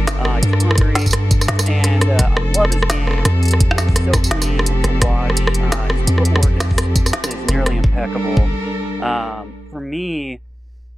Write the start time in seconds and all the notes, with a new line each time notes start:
Already playing: G1 G3 D4 A4 A#4
0.07 cross-stick, snare, closed hi-hat, tambourine
0.25 cross-stick
0.43 G2, closed hi-hat
0.53 cross-stick
0.60 closed hi-hat
0.71 cross-stick
0.75 kick, cross-stick, closed hi-hat
0.81 cross-stick
0.95 cross-stick, snare, closed hi-hat, tambourine
0.99 tambourine
1.01 tambourine
1.06 kick, tambourine
1.11 cross-stick, closed hi-hat, tambourine
1.31 kick, closed hi-hat, tambourine
1.41 cross-stick, tambourine
1.48 G2, snare, closed hi-hat
1.59 cross-stick, tambourine
1.66 closed hi-hat
1.84 cross-stick, closed hi-hat
2.01 cross-stick, closed hi-hat
2.19 F1 F3, kick, cross-stick, closed hi-hat
2.33 C4, cross-stick
2.54 closed hi-hat
2.65 cross-stick
2.72 closed hi-hat
2.83 cross-stick
2.90 snare, closed hi-hat, tambourine
2.99 G4
3.07 cross-stick
3.11 cross-stick
3.13 cross-stick
3.18 cross-stick
3.23 cross-stick
3.25 F2, cross-stick, closed hi-hat
3.43 closed hi-hat
3.45 closed hi-hat
3.48 closed hi-hat
3.51 cross-stick, closed hi-hat
3.60 kick, closed hi-hat
3.71 cross-stick
3.78 snare, tambourine
3.89 kick
3.96 cross-stick, closed hi-hat
4.13 kick, cross-stick, closed hi-hat, tambourine
4.24 tambourine
4.31 F1, snare, closed hi-hat
4.42 cross-stick, tambourine
4.59 cross-stick
4.66 closed hi-hat
4.84 F1, cross-stick, closed hi-hat
5.02 F1, kick, cross-stick, closed hi-hat
5.30 cross-stick
5.37 closed hi-hat
5.47 cross-stick
5.54 closed hi-hat
5.72 cross-stick, snare, closed hi-hat, tambourine
5.90 cross-stick
6.07 F2, closed hi-hat
6.18 cross-stick
6.25 closed hi-hat
6.36 cross-stick
6.43 kick, closed hi-hat
6.60 cross-stick, snare, closed hi-hat, tambourine
6.71 kick
6.78 cross-stick, closed hi-hat
6.96 kick, closed hi-hat, tambourine
7.06 cross-stick, tambourine
7.13 snare, closed hi-hat
7.24 cross-stick, tambourine
7.31 closed hi-hat
7.48 F1, cross-stick, closed hi-hat
7.66 cross-stick, closed hi-hat
7.84 G1 G3, kick
7.90 D4
7.96 A4
8.00 A#4
8.37 G1, kick